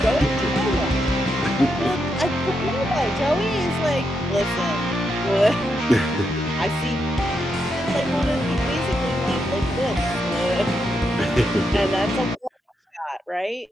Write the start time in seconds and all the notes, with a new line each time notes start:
Already playing: C2
0.03 C3 G3 C4 D4 D5, kick, crash
0.20 C2 C3 G3 C4 C5, kick, crash
0.37 C2 C3 G3 C4, crash
0.55 C2 C3 G3 C4, snare, crash
0.73 E2 C3 G3 C4, kick, crash
0.91 C2 C3 G3 C4, kick, crash
1.08 C2 C3 G3 C4, kick, crash
1.26 C2 C3 G3 C4, snare
1.43 C3 G3 C4, snare
1.60 F1 F2 C3 F3 F4 F5
1.78 F1 D4 D5
1.95 F1
2.13 F1 C4 C5
2.30 F1 F2 C3 F3 C4 C5
2.48 F1 A3 A4
2.64 F1
2.82 A#1 G3 G4
2.98 F1 F2 C3 F3
3.18 F1 A3 A4
3.34 A#1
3.52 F1
3.67 F1 F2 C3 F3
3.86 F1
4.04 F1
4.21 F1
4.37 A#1 A#2 F3 A#3
4.41 A#3 A#4
4.57 A#1 C4 C5
4.74 A#1
4.91 A#1 D4 D5
5.07 A#1 A#2 F3 A#3 F4 F5
5.26 A#1 E4 E5
5.43 A#1 D4 D5
5.61 D2 C4 C5
5.77 D#2 D#3 A#3 D#4 A#4
5.96 D#2
6.12 G2
6.30 D#2
6.47 D#2 D#3 A#3 D#4
6.65 D#2
6.83 D#2
6.99 D#2
7.17 F1 F2 C3 F3 G4 G5, kick, crash
7.35 F1 F4 F5
7.52 F1, open hi-hat
7.69 F1 E4 E5
7.87 F1 F2 C3 F3 E4 E5, snare, open hi-hat
8.05 F1 C4 C5
8.23 F1, kick, open hi-hat
8.41 A#1 A#3 A#4
8.57 F1 F2 C3 F3, kick, open hi-hat
8.68 A#4
8.75 F1 C4 C5
8.92 A#1, kick, open hi-hat
9.10 F1
9.27 F1 F2 C3 F3, snare, open hi-hat
9.45 F1
9.62 F1, kick, open hi-hat
9.80 A1
9.96 A#1 A#2 F3 A#3 F4 F5, kick, open hi-hat
10.15 A#1 D4 D5
10.32 A#1, open hi-hat
10.49 A#1 C4 C5
10.67 A#1 A#2 F3 A#3, snare, open hi-hat
10.85 A#1 A#3 A#4
11.02 A#1, kick, open hi-hat
11.19 D2 D4 D5
11.37 A#1 A#2 F3 A#3, kick, open hi-hat
11.55 A#1
11.72 D2, kick, open hi-hat
11.90 A#1
12.06 A#1 A#2 F3, snare
12.10 A#3
12.25 A#1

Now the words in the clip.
Joey's the real one. well, uh, for real though, Joey is like, listen, I see, she did like one of the, basically one of like this, uh, and that's a shot, right?